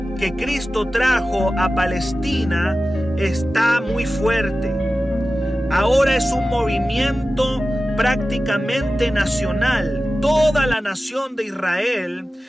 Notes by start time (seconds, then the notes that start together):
Already playing: F1 F3 G#3 C4 F4 G#4 C5 G5
0.16 F4
0.46 F1 C4
0.77 F4
1.08 G1 C4 F5
1.39 G#1 C3 G#3 D#4 G4
1.70 C4
1.85 G#1
2.01 D#4
2.32 D#2 G4
2.64 D#5
2.94 D#4 C#5
3.25 C4 C5
3.56 D#4 C5
3.87 G1 C#3 G3 A#3 D#4 C#5
4.18 D#4
4.33 G1
4.49 G4
4.79 A#1 C#5
5.11 A#3
5.42 G4
5.72 D#4
6.03 G#1 G4 F5
6.34 A#1 A#2 C#3 G#3 C#4 C5
6.65 C#4
6.79 A#1
6.96 G#4
7.26 F1
7.57 G#3 D#5
7.88 G#4
8.19 C#4 C#5
8.50 G#4
8.80 A#1 A#2 C5 D#5
9.12 C#4
9.27 A#1
9.43 G#4
9.74 F1 C#5
10.05 G#3
10.36 G#4
10.67 C#4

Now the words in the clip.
que Cristo trajo a Palestina está muy fuerte. Ahora es un movimiento prácticamente nacional. Toda la nación de Israel